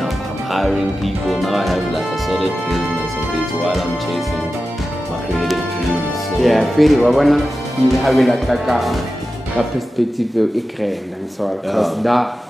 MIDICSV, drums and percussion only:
0, 0, Header, 1, 2, 480
1, 0, Start_track
1, 0, Key_signature, -2, "major"
1, 0, Tempo, 519031
1, 1074, Time_signature, 4, 2, 24, 8
1, 10281, End_track
2, 0, Start_track
2, 0, Title_t, "Drums"
2, 105, Note_on_c, 9, 42, 85
2, 109, Note_on_c, 9, 36, 127
2, 127, Note_on_c, 9, 62, 33
2, 198, Note_off_c, 9, 42, 0
2, 201, Note_off_c, 9, 36, 0
2, 219, Note_off_c, 9, 62, 0
2, 227, Note_on_c, 9, 42, 48
2, 320, Note_off_c, 9, 42, 0
2, 346, Note_on_c, 9, 42, 65
2, 359, Note_on_c, 9, 62, 28
2, 438, Note_off_c, 9, 42, 0
2, 451, Note_off_c, 9, 62, 0
2, 466, Note_on_c, 9, 42, 50
2, 558, Note_off_c, 9, 42, 0
2, 586, Note_on_c, 9, 48, 67
2, 587, Note_on_c, 9, 36, 119
2, 592, Note_on_c, 9, 63, 93
2, 679, Note_off_c, 9, 48, 0
2, 680, Note_off_c, 9, 36, 0
2, 684, Note_off_c, 9, 63, 0
2, 709, Note_on_c, 9, 63, 79
2, 801, Note_off_c, 9, 63, 0
2, 825, Note_on_c, 9, 45, 92
2, 917, Note_off_c, 9, 45, 0
2, 942, Note_on_c, 9, 43, 109
2, 951, Note_on_c, 9, 64, 84
2, 1035, Note_off_c, 9, 43, 0
2, 1043, Note_off_c, 9, 64, 0
2, 1062, Note_on_c, 9, 55, 80
2, 1068, Note_on_c, 9, 36, 103
2, 1069, Note_on_c, 9, 62, 46
2, 1155, Note_off_c, 9, 55, 0
2, 1160, Note_off_c, 9, 36, 0
2, 1161, Note_off_c, 9, 62, 0
2, 1183, Note_on_c, 9, 42, 48
2, 1275, Note_off_c, 9, 42, 0
2, 1300, Note_on_c, 9, 63, 83
2, 1309, Note_on_c, 9, 42, 81
2, 1393, Note_off_c, 9, 63, 0
2, 1401, Note_off_c, 9, 42, 0
2, 1426, Note_on_c, 9, 42, 44
2, 1518, Note_off_c, 9, 42, 0
2, 1545, Note_on_c, 9, 62, 35
2, 1552, Note_on_c, 9, 36, 120
2, 1552, Note_on_c, 9, 39, 100
2, 1556, Note_on_c, 9, 38, 120
2, 1637, Note_off_c, 9, 62, 0
2, 1645, Note_off_c, 9, 36, 0
2, 1645, Note_off_c, 9, 39, 0
2, 1648, Note_off_c, 9, 38, 0
2, 1676, Note_on_c, 9, 42, 55
2, 1768, Note_off_c, 9, 42, 0
2, 1778, Note_on_c, 9, 62, 33
2, 1778, Note_on_c, 9, 64, 66
2, 1793, Note_on_c, 9, 46, 65
2, 1871, Note_off_c, 9, 62, 0
2, 1871, Note_off_c, 9, 64, 0
2, 1886, Note_off_c, 9, 46, 0
2, 1907, Note_on_c, 9, 42, 56
2, 1999, Note_off_c, 9, 42, 0
2, 2027, Note_on_c, 9, 36, 118
2, 2029, Note_on_c, 9, 42, 82
2, 2119, Note_off_c, 9, 36, 0
2, 2121, Note_off_c, 9, 42, 0
2, 2148, Note_on_c, 9, 42, 45
2, 2240, Note_off_c, 9, 42, 0
2, 2267, Note_on_c, 9, 42, 68
2, 2274, Note_on_c, 9, 62, 28
2, 2359, Note_off_c, 9, 42, 0
2, 2366, Note_off_c, 9, 62, 0
2, 2388, Note_on_c, 9, 42, 50
2, 2480, Note_off_c, 9, 42, 0
2, 2505, Note_on_c, 9, 62, 42
2, 2505, Note_on_c, 9, 63, 93
2, 2507, Note_on_c, 9, 36, 124
2, 2513, Note_on_c, 9, 39, 91
2, 2517, Note_on_c, 9, 38, 110
2, 2598, Note_off_c, 9, 62, 0
2, 2598, Note_off_c, 9, 63, 0
2, 2599, Note_off_c, 9, 36, 0
2, 2606, Note_off_c, 9, 39, 0
2, 2609, Note_off_c, 9, 38, 0
2, 2625, Note_on_c, 9, 63, 81
2, 2626, Note_on_c, 9, 42, 46
2, 2717, Note_off_c, 9, 63, 0
2, 2719, Note_off_c, 9, 42, 0
2, 2746, Note_on_c, 9, 42, 62
2, 2755, Note_on_c, 9, 62, 34
2, 2839, Note_off_c, 9, 42, 0
2, 2847, Note_off_c, 9, 62, 0
2, 2859, Note_on_c, 9, 42, 47
2, 2866, Note_on_c, 9, 64, 80
2, 2951, Note_off_c, 9, 42, 0
2, 2959, Note_off_c, 9, 64, 0
2, 2981, Note_on_c, 9, 42, 86
2, 2987, Note_on_c, 9, 36, 111
2, 2991, Note_on_c, 9, 62, 42
2, 3074, Note_off_c, 9, 42, 0
2, 3079, Note_off_c, 9, 36, 0
2, 3084, Note_off_c, 9, 62, 0
2, 3104, Note_on_c, 9, 42, 53
2, 3197, Note_off_c, 9, 42, 0
2, 3218, Note_on_c, 9, 62, 34
2, 3218, Note_on_c, 9, 63, 78
2, 3226, Note_on_c, 9, 42, 84
2, 3310, Note_off_c, 9, 62, 0
2, 3310, Note_off_c, 9, 63, 0
2, 3319, Note_off_c, 9, 42, 0
2, 3341, Note_on_c, 9, 42, 47
2, 3433, Note_off_c, 9, 42, 0
2, 3463, Note_on_c, 9, 62, 39
2, 3470, Note_on_c, 9, 36, 127
2, 3471, Note_on_c, 9, 39, 95
2, 3475, Note_on_c, 9, 38, 127
2, 3556, Note_off_c, 9, 62, 0
2, 3563, Note_off_c, 9, 36, 0
2, 3564, Note_off_c, 9, 39, 0
2, 3567, Note_off_c, 9, 38, 0
2, 3589, Note_on_c, 9, 42, 52
2, 3681, Note_off_c, 9, 42, 0
2, 3702, Note_on_c, 9, 62, 34
2, 3702, Note_on_c, 9, 64, 71
2, 3707, Note_on_c, 9, 46, 67
2, 3794, Note_off_c, 9, 62, 0
2, 3794, Note_off_c, 9, 64, 0
2, 3800, Note_off_c, 9, 46, 0
2, 3826, Note_on_c, 9, 42, 51
2, 3918, Note_off_c, 9, 42, 0
2, 3948, Note_on_c, 9, 36, 127
2, 3951, Note_on_c, 9, 42, 90
2, 3963, Note_on_c, 9, 62, 36
2, 4040, Note_off_c, 9, 36, 0
2, 4043, Note_off_c, 9, 42, 0
2, 4055, Note_off_c, 9, 62, 0
2, 4072, Note_on_c, 9, 42, 48
2, 4164, Note_off_c, 9, 42, 0
2, 4188, Note_on_c, 9, 42, 69
2, 4281, Note_off_c, 9, 42, 0
2, 4308, Note_on_c, 9, 42, 48
2, 4401, Note_off_c, 9, 42, 0
2, 4427, Note_on_c, 9, 36, 119
2, 4432, Note_on_c, 9, 39, 95
2, 4433, Note_on_c, 9, 63, 91
2, 4435, Note_on_c, 9, 38, 127
2, 4519, Note_off_c, 9, 36, 0
2, 4524, Note_off_c, 9, 39, 0
2, 4526, Note_off_c, 9, 63, 0
2, 4528, Note_off_c, 9, 38, 0
2, 4546, Note_on_c, 9, 63, 77
2, 4553, Note_on_c, 9, 42, 43
2, 4639, Note_off_c, 9, 63, 0
2, 4645, Note_off_c, 9, 42, 0
2, 4673, Note_on_c, 9, 42, 63
2, 4674, Note_on_c, 9, 62, 31
2, 4766, Note_off_c, 9, 42, 0
2, 4766, Note_off_c, 9, 62, 0
2, 4789, Note_on_c, 9, 42, 47
2, 4790, Note_on_c, 9, 64, 88
2, 4881, Note_off_c, 9, 42, 0
2, 4883, Note_off_c, 9, 64, 0
2, 4908, Note_on_c, 9, 42, 73
2, 4910, Note_on_c, 9, 36, 109
2, 4914, Note_on_c, 9, 62, 44
2, 5001, Note_off_c, 9, 42, 0
2, 5003, Note_off_c, 9, 36, 0
2, 5007, Note_off_c, 9, 62, 0
2, 5028, Note_on_c, 9, 42, 53
2, 5121, Note_off_c, 9, 42, 0
2, 5152, Note_on_c, 9, 42, 85
2, 5153, Note_on_c, 9, 62, 35
2, 5153, Note_on_c, 9, 63, 77
2, 5244, Note_off_c, 9, 42, 0
2, 5245, Note_off_c, 9, 62, 0
2, 5245, Note_off_c, 9, 63, 0
2, 5269, Note_on_c, 9, 42, 52
2, 5361, Note_off_c, 9, 42, 0
2, 5394, Note_on_c, 9, 36, 126
2, 5398, Note_on_c, 9, 39, 104
2, 5401, Note_on_c, 9, 38, 124
2, 5487, Note_off_c, 9, 36, 0
2, 5490, Note_off_c, 9, 39, 0
2, 5493, Note_off_c, 9, 38, 0
2, 5518, Note_on_c, 9, 42, 51
2, 5610, Note_off_c, 9, 42, 0
2, 5618, Note_on_c, 9, 62, 35
2, 5618, Note_on_c, 9, 64, 75
2, 5634, Note_on_c, 9, 46, 60
2, 5710, Note_off_c, 9, 62, 0
2, 5710, Note_off_c, 9, 64, 0
2, 5727, Note_off_c, 9, 46, 0
2, 5753, Note_on_c, 9, 42, 62
2, 5845, Note_off_c, 9, 42, 0
2, 5871, Note_on_c, 9, 36, 123
2, 5876, Note_on_c, 9, 42, 94
2, 5878, Note_on_c, 9, 62, 36
2, 5963, Note_off_c, 9, 36, 0
2, 5968, Note_off_c, 9, 42, 0
2, 5971, Note_off_c, 9, 62, 0
2, 5990, Note_on_c, 9, 42, 50
2, 6082, Note_off_c, 9, 42, 0
2, 6113, Note_on_c, 9, 42, 67
2, 6119, Note_on_c, 9, 62, 30
2, 6205, Note_off_c, 9, 42, 0
2, 6212, Note_off_c, 9, 62, 0
2, 6229, Note_on_c, 9, 42, 49
2, 6322, Note_off_c, 9, 42, 0
2, 6349, Note_on_c, 9, 36, 127
2, 6350, Note_on_c, 9, 62, 45
2, 6350, Note_on_c, 9, 63, 86
2, 6356, Note_on_c, 9, 39, 100
2, 6359, Note_on_c, 9, 38, 127
2, 6442, Note_off_c, 9, 36, 0
2, 6443, Note_off_c, 9, 62, 0
2, 6443, Note_off_c, 9, 63, 0
2, 6448, Note_off_c, 9, 39, 0
2, 6451, Note_off_c, 9, 38, 0
2, 6473, Note_on_c, 9, 42, 46
2, 6476, Note_on_c, 9, 63, 78
2, 6566, Note_off_c, 9, 42, 0
2, 6568, Note_off_c, 9, 63, 0
2, 6590, Note_on_c, 9, 42, 66
2, 6604, Note_on_c, 9, 62, 34
2, 6683, Note_off_c, 9, 42, 0
2, 6696, Note_off_c, 9, 62, 0
2, 6709, Note_on_c, 9, 42, 48
2, 6723, Note_on_c, 9, 64, 90
2, 6802, Note_off_c, 9, 42, 0
2, 6816, Note_off_c, 9, 64, 0
2, 6831, Note_on_c, 9, 42, 79
2, 6832, Note_on_c, 9, 36, 110
2, 6850, Note_on_c, 9, 62, 44
2, 6924, Note_off_c, 9, 42, 0
2, 6925, Note_off_c, 9, 36, 0
2, 6942, Note_off_c, 9, 62, 0
2, 6954, Note_on_c, 9, 42, 53
2, 7046, Note_off_c, 9, 42, 0
2, 7073, Note_on_c, 9, 62, 35
2, 7073, Note_on_c, 9, 63, 78
2, 7075, Note_on_c, 9, 42, 81
2, 7166, Note_off_c, 9, 62, 0
2, 7166, Note_off_c, 9, 63, 0
2, 7168, Note_off_c, 9, 42, 0
2, 7193, Note_on_c, 9, 42, 45
2, 7286, Note_off_c, 9, 42, 0
2, 7316, Note_on_c, 9, 36, 122
2, 7316, Note_on_c, 9, 62, 35
2, 7320, Note_on_c, 9, 39, 99
2, 7323, Note_on_c, 9, 38, 123
2, 7408, Note_off_c, 9, 36, 0
2, 7408, Note_off_c, 9, 62, 0
2, 7413, Note_off_c, 9, 39, 0
2, 7416, Note_off_c, 9, 38, 0
2, 7435, Note_on_c, 9, 42, 54
2, 7528, Note_off_c, 9, 42, 0
2, 7544, Note_on_c, 9, 64, 68
2, 7555, Note_on_c, 9, 46, 66
2, 7636, Note_off_c, 9, 64, 0
2, 7647, Note_off_c, 9, 46, 0
2, 7667, Note_on_c, 9, 42, 54
2, 7760, Note_off_c, 9, 42, 0
2, 7790, Note_on_c, 9, 36, 123
2, 7791, Note_on_c, 9, 42, 89
2, 7882, Note_off_c, 9, 36, 0
2, 7883, Note_off_c, 9, 42, 0
2, 7912, Note_on_c, 9, 42, 43
2, 8004, Note_off_c, 9, 42, 0
2, 8031, Note_on_c, 9, 42, 69
2, 8124, Note_off_c, 9, 42, 0
2, 8149, Note_on_c, 9, 42, 49
2, 8242, Note_off_c, 9, 42, 0
2, 8269, Note_on_c, 9, 36, 119
2, 8275, Note_on_c, 9, 62, 44
2, 8275, Note_on_c, 9, 63, 85
2, 8276, Note_on_c, 9, 39, 101
2, 8279, Note_on_c, 9, 38, 119
2, 8361, Note_off_c, 9, 36, 0
2, 8368, Note_off_c, 9, 39, 0
2, 8368, Note_off_c, 9, 62, 0
2, 8368, Note_off_c, 9, 63, 0
2, 8372, Note_off_c, 9, 38, 0
2, 8391, Note_on_c, 9, 42, 42
2, 8391, Note_on_c, 9, 63, 77
2, 8484, Note_off_c, 9, 42, 0
2, 8484, Note_off_c, 9, 63, 0
2, 8507, Note_on_c, 9, 46, 68
2, 8599, Note_off_c, 9, 46, 0
2, 8625, Note_on_c, 9, 42, 51
2, 8638, Note_on_c, 9, 64, 81
2, 8718, Note_off_c, 9, 42, 0
2, 8730, Note_off_c, 9, 64, 0
2, 8747, Note_on_c, 9, 49, 87
2, 8750, Note_on_c, 9, 36, 114
2, 8758, Note_on_c, 9, 63, 89
2, 8840, Note_off_c, 9, 49, 0
2, 8843, Note_off_c, 9, 36, 0
2, 8850, Note_off_c, 9, 63, 0
2, 10281, End_track
0, 0, End_of_file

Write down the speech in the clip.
I'm, I'm hiring people. Now I have like a solid business, and faith while I'm chasing my creative dreams. So Yeah, I feel wa bona have like ka ka perspective e grand and so because da